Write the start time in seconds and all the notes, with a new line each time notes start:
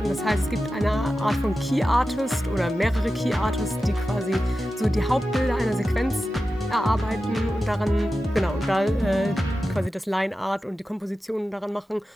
Already playing: E3 G#3 C#4 G#4 C#5
0.05 C#3, open hi-hat
0.18 F#4, closed hi-hat
0.30 C#2, kick, clap, closed hi-hat
0.43 D#4, closed hi-hat
0.55 C#3, open hi-hat
0.68 closed hi-hat
0.81 C#2, kick, closed hi-hat
0.93 C#4, closed hi-hat
1.06 C#3, open hi-hat
1.19 C#3, closed hi-hat
1.31 C#2, kick, clap, closed hi-hat
1.44 closed hi-hat
1.56 C#3, open hi-hat
1.69 C#3, closed hi-hat
1.81 B1 B3 D#4 F#4, kick, closed hi-hat
1.94 closed hi-hat
2.07 B2, open hi-hat
2.19 D#4, closed hi-hat
2.32 B1, kick, clap, closed hi-hat
2.44 D#4, closed hi-hat
2.57 B2, open hi-hat
2.70 closed hi-hat
2.82 B1, kick, closed hi-hat
2.95 D#4, clap, closed hi-hat
3.07 B2, open hi-hat
3.20 B2, closed hi-hat
3.33 B1, kick, clap, closed hi-hat
3.45 kick, closed hi-hat
3.58 B2, open hi-hat
3.71 B2, closed hi-hat
3.83 B1 F#4, kick, closed hi-hat
3.96 clap, closed hi-hat
4.08 B2, open hi-hat
4.21 F#4, closed hi-hat
4.33 B1, kick, clap, closed hi-hat
4.46 F#4, closed hi-hat
4.59 B2, open hi-hat
4.71 closed hi-hat
4.84 B1, kick, closed hi-hat
4.96 G#4, closed hi-hat
5.09 B2, open hi-hat
5.22 B2, closed hi-hat
5.34 B1, kick, clap, closed hi-hat
5.47 closed hi-hat
5.60 B2, open hi-hat
5.72 B2, closed hi-hat
5.85 G#1 G#3 D#4 F#4 B4, kick, closed hi-hat
5.98 closed hi-hat
6.10 G#2, open hi-hat
6.22 F#4, closed hi-hat
6.35 G#1, kick, clap, closed hi-hat
6.48 F#4, closed hi-hat
6.61 G#2, open hi-hat
6.73 closed hi-hat
6.86 G#1, kick, closed hi-hat
6.98 G#4, clap, closed hi-hat
7.11 G#2, open hi-hat
7.24 G#2, closed hi-hat
7.36 G#1, kick, clap, closed hi-hat
7.49 kick, closed hi-hat
7.61 G#2, open hi-hat
7.74 G#2, closed hi-hat
7.86 C#2 G#3 C#4 E4 C#5, kick, closed hi-hat
7.99 clap, closed hi-hat
8.12 C#3, open hi-hat
8.24 D#4, kick, closed hi-hat
8.37 C#2, kick, clap, closed hi-hat
8.50 C#4, closed hi-hat
8.62 C#3, clap, open hi-hat
8.75 closed hi-hat
8.87 F#1 A#3 F#4, kick, closed hi-hat, high tom
9.00 A#3, closed hi-hat, high tom
9.13 F#2, open hi-hat, high tom
9.25 F#2, closed hi-hat, mid tom
9.38 F#1, kick, clap, closed hi-hat, mid tom
9.50 closed hi-hat
9.63 F#2, mid tom, open hi-hat
9.76 F#2, closed hi-hat, mid tom